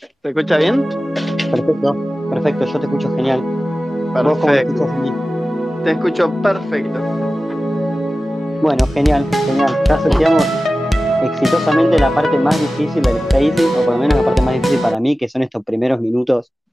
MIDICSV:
0, 0, Header, 1, 4, 480
1, 0, Start_track
1, 0, Key_signature, 4, "minor"
1, 0, Tempo, 530973
1, 271, Time_signature, 4, 2, 24, 8
1, 13512, End_track
2, 0, Start_track
2, 0, Title_t, "Analog polysynth"
2, 0, Program_c, 0, 90
2, 8432, Note_on_c, 0, 68, 90
2, 8655, Note_off_c, 0, 68, 0
2, 8671, Note_on_c, 0, 73, 107
2, 9235, Note_off_c, 0, 73, 0
2, 9272, Note_on_c, 0, 76, 110
2, 9606, Note_off_c, 0, 76, 0
2, 9631, Note_on_c, 0, 75, 97
2, 9872, Note_on_c, 0, 76, 112
2, 9878, Note_off_c, 0, 75, 0
2, 10351, Note_on_c, 0, 75, 98
2, 10366, Note_off_c, 0, 76, 0
2, 10592, Note_on_c, 0, 73, 90
2, 10598, Note_off_c, 0, 75, 0
2, 10815, Note_off_c, 0, 73, 0
2, 10832, Note_on_c, 0, 71, 95
2, 11060, Note_off_c, 0, 71, 0
2, 11070, Note_on_c, 0, 71, 88
2, 11517, Note_off_c, 0, 71, 0
2, 11791, Note_on_c, 0, 73, 97
2, 12271, Note_on_c, 0, 71, 89
2, 12285, Note_off_c, 0, 73, 0
2, 12718, Note_off_c, 0, 71, 0
2, 12750, Note_on_c, 0, 69, 97
2, 13197, Note_off_c, 0, 69, 0
2, 13231, Note_on_c, 0, 71, 94
2, 13512, Note_off_c, 0, 71, 0
2, 13512, End_track
3, 0, Start_track
3, 0, Title_t, "Analog synth pad"
3, 0, Program_c, 1, 89
3, 270, Note_on_c, 1, 61, 68
3, 270, Note_on_c, 1, 68, 68
3, 270, Note_on_c, 1, 73, 81
3, 271, Note_on_c, 1, 52, 72
3, 271, Note_on_c, 1, 56, 70
3, 1934, Note_off_c, 1, 52, 0
3, 1934, Note_off_c, 1, 61, 0
3, 1934, Note_off_c, 1, 73, 0
3, 1950, Note_on_c, 1, 52, 75
3, 1950, Note_on_c, 1, 71, 81
3, 1951, Note_on_c, 1, 59, 68
3, 4075, Note_off_c, 1, 56, 0
3, 4075, Note_off_c, 1, 68, 0
3, 4089, Note_off_c, 1, 59, 0
3, 4111, Note_on_c, 1, 59, 68
3, 4112, Note_on_c, 1, 57, 71
3, 4112, Note_on_c, 1, 66, 68
3, 5995, Note_off_c, 1, 52, 0
3, 5995, Note_off_c, 1, 71, 0
3, 6012, Note_off_c, 1, 59, 0
3, 6012, Note_off_c, 1, 66, 0
3, 6031, Note_on_c, 1, 52, 77
3, 6031, Note_on_c, 1, 61, 68
3, 6031, Note_on_c, 1, 73, 81
3, 6032, Note_on_c, 1, 68, 68
3, 7915, Note_off_c, 1, 57, 0
3, 7932, Note_off_c, 1, 52, 0
3, 7932, Note_off_c, 1, 61, 0
3, 7932, Note_off_c, 1, 68, 0
3, 7932, Note_off_c, 1, 73, 0
3, 7950, Note_on_c, 1, 49, 75
3, 7951, Note_on_c, 1, 52, 70
3, 7951, Note_on_c, 1, 56, 69
3, 7951, Note_on_c, 1, 64, 68
3, 7951, Note_on_c, 1, 68, 81
3, 9614, Note_off_c, 1, 49, 0
3, 9614, Note_off_c, 1, 52, 0
3, 9614, Note_off_c, 1, 56, 0
3, 9631, Note_on_c, 1, 47, 72
3, 9631, Note_on_c, 1, 52, 68
3, 9631, Note_on_c, 1, 56, 66
3, 11755, Note_off_c, 1, 64, 0
3, 11755, Note_off_c, 1, 68, 0
3, 11769, Note_off_c, 1, 47, 0
3, 11769, Note_off_c, 1, 56, 0
3, 11790, Note_on_c, 1, 54, 68
3, 11790, Note_on_c, 1, 57, 70
3, 11790, Note_on_c, 1, 59, 69
3, 11790, Note_on_c, 1, 66, 82
3, 13512, Note_off_c, 1, 52, 0
3, 13512, Note_off_c, 1, 54, 0
3, 13512, Note_off_c, 1, 57, 0
3, 13512, Note_off_c, 1, 59, 0
3, 13512, Note_off_c, 1, 66, 0
3, 13512, End_track
4, 0, Start_track
4, 0, Title_t, "Drums"
4, 7950, Note_on_c, 9, 36, 110
4, 8041, Note_off_c, 9, 36, 0
4, 8189, Note_on_c, 9, 36, 94
4, 8280, Note_off_c, 9, 36, 0
4, 8431, Note_on_c, 9, 38, 106
4, 8521, Note_off_c, 9, 38, 0
4, 8912, Note_on_c, 9, 36, 81
4, 9002, Note_off_c, 9, 36, 0
4, 9152, Note_on_c, 9, 36, 89
4, 9243, Note_off_c, 9, 36, 0
4, 9392, Note_on_c, 9, 38, 107
4, 9482, Note_off_c, 9, 38, 0
4, 9870, Note_on_c, 9, 36, 107
4, 9961, Note_off_c, 9, 36, 0
4, 10351, Note_on_c, 9, 38, 107
4, 10441, Note_off_c, 9, 38, 0
4, 10832, Note_on_c, 9, 36, 85
4, 10922, Note_off_c, 9, 36, 0
4, 11312, Note_on_c, 9, 38, 110
4, 11402, Note_off_c, 9, 38, 0
4, 11791, Note_on_c, 9, 36, 106
4, 11881, Note_off_c, 9, 36, 0
4, 12029, Note_on_c, 9, 36, 95
4, 12120, Note_off_c, 9, 36, 0
4, 12271, Note_on_c, 9, 38, 114
4, 12362, Note_off_c, 9, 38, 0
4, 12752, Note_on_c, 9, 36, 80
4, 12843, Note_off_c, 9, 36, 0
4, 12993, Note_on_c, 9, 36, 89
4, 13083, Note_off_c, 9, 36, 0
4, 13233, Note_on_c, 9, 38, 105
4, 13323, Note_off_c, 9, 38, 0
4, 13512, End_track
0, 0, End_of_file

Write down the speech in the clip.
¿te escucha bien? Perfecto, perfecto, yo te escucho genial. ¿Vos cómo me escuchás a mí? Te escucho perfecto. Bueno, genial, genial. Ya sorteamos exitosamente la parte más difícil del Spaces, o por lo menos la parte más difícil para mí, que son estos primeros minutos